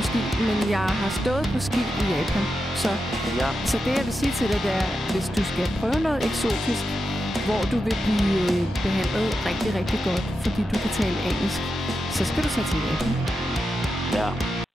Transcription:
0.04 F1 F2 C3 F3, kick, crash
0.32 C1 C2 G2 C3, kick
0.60 C1 C2 G2, snare, crash
0.88 F1 F2 C3 F3, kick
1.16 C1 C2 G2, kick, crash
1.44 C1 C2 G2, kick
1.72 D#1 D#2 A#2 D#3, snare, crash
2.00 G1 G2 D3 G3, kick
2.27 F1 F2 C3 F3, kick, crash
2.84 snare, crash
3.12 D#1 D#2 A#2 D#3, snare
3.27 snare
3.39 C1 C2 G2 C3, kick, crash
3.67 D#1 D#2 A#2 D#3, kick
3.95 C1 C2 G2, snare, crash
4.23 C1 C2 G2 C3, kick
4.52 F1 F2 C3 F3, kick, crash
4.80 C1 C2 G2 C3, kick
5.08 C1 C2 G2, snare, crash
5.37 F1 F2 C3 F3, kick
5.64 C1 C2 G2, kick, crash
5.93 C1 C2 G2, kick
6.21 D#1 D#2 A#2 D#3, snare, crash
6.48 G1 G2 D3 G3, kick, crash
6.79 crash
7.34 C1 C2 G2 C3, snare, crash
7.63 C1 C2 G2, kick
7.90 C1 C2 G2 C3, kick, crash
8.18 D#1 D#2 A#2 D#3, kick
8.47 C1 C2 G2, snare, crash
8.75 C1 C2 G2 C3, kick
9.02 F1 F2 C3 F3, kick, crash
9.30 C1 C2 G2 C3, kick
9.60 C1 C2 G2, snare, crash
9.87 F1 F2 C3 F3, kick
10.16 C1 C2 G2, kick, crash
10.44 C1 C2 G2, kick
10.73 D#1 D#2 A#2 D#3, snare, crash
11.00 G1 G2 D3 G3, kick
11.28 F1 F2 C3 F3, kick, crash
11.88 snare
12.14 D#1 D#2 A#2 D#3, mid tom
12.30 floor tom
12.43 F1 F2 C3 F3, kick, crash
12.69 G#1 G#2 D#3 G#3, kick
12.99 F1 F2 C3, snare, crash
13.27 F1 F2 C3 F3, kick
13.55 A#1 A#2 F3 A#3, kick, crash
13.83 F1 F2 C3 F3, kick
14.12 F1 F2 C3, snare, crash
14.40 A#1 A#2 F3 A#3, kick

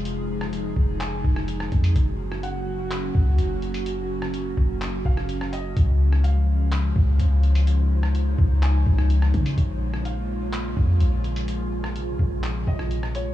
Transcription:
Already playing: F1 C3 F3 G#3 G#4
0.05 D#4, closed hi-hat
0.41 cross-stick
0.53 closed hi-hat
0.76 F1, kick
1.00 G#5, clap, closed hi-hat
1.24 F1, kick
1.36 cross-stick
1.48 closed hi-hat
1.60 cross-stick
1.72 F2, kick, closed hi-hat
1.84 closed hi-hat
1.96 F#1 C#3 F#3 A#3 C#4 F#4, kick, closed hi-hat
2.32 cross-stick
2.43 F#5, closed hi-hat
2.91 clap, closed hi-hat
3.15 C#2, kick
3.38 F#1, closed hi-hat
3.62 closed hi-hat
3.74 closed hi-hat
3.86 closed hi-hat
4.22 cross-stick
4.34 closed hi-hat
4.57 F#1, kick
4.81 clap, closed hi-hat
5.05 F#1 F5, kick
5.17 cross-stick
5.29 closed hi-hat
5.41 cross-stick
5.53 D#5, closed hi-hat
5.77 C#2 F3 G#3 F4 C5 C#5, kick, closed hi-hat
6.13 cross-stick
6.24 F5, closed hi-hat
6.72 clap, closed hi-hat
6.96 C#2, kick
7.20 C#2, closed hi-hat
7.43 closed hi-hat
7.55 closed hi-hat
7.67 D#4, closed hi-hat
8.03 cross-stick
8.15 closed hi-hat
8.38 C#2, kick
8.62 G#5, clap, closed hi-hat
8.86 C#2, kick
8.98 cross-stick
9.10 closed hi-hat
9.22 cross-stick
9.34 C#3, kick, closed hi-hat
9.46 closed hi-hat
9.58 A#1 F3 A#3 F4 G#4, kick, closed hi-hat
9.94 cross-stick
10.05 F5, closed hi-hat
10.53 clap, closed hi-hat
10.77 F2, kick
11.00 A#1, closed hi-hat
11.24 closed hi-hat
11.36 closed hi-hat
11.48 C3, closed hi-hat
11.84 cross-stick
11.96 closed hi-hat
12.19 A#1, kick
12.43 clap, closed hi-hat
12.67 A#1 D#5, kick
12.79 cross-stick
12.91 closed hi-hat
13.03 cross-stick
13.15 C#5, closed hi-hat

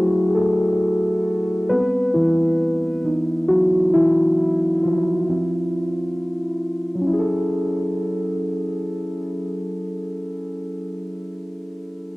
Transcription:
Already playing: F#3 A3 E4 F#4 G#4
0.29 G#4
0.35 A3 A4
1.69 G3 B3 C4 B4
2.14 E3 E4
3.04 E3 B3 D#4
3.48 F#3 F#4
3.94 E3 E4
4.83 F3 F4
5.28 F3 C4 E4
6.95 F#3
7.01 C#4
7.07 E4
7.13 G#4
7.19 A4

